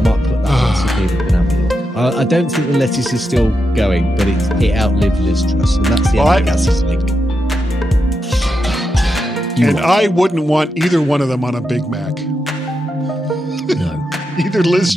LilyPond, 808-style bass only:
\new Staff \with { instrumentName = "808-style bass" } { \clef bass \time 4/4 \key c \dorian \tempo 4 = 145 bes,,2. bes,,4 | r1 | c,2. c,4 | c,4. c,4 c,8 c,4 |
bes,,2. bes,,8 r8 | bes,,4 r8 bes,,8 r2 | r1 | r1 |
r1 | }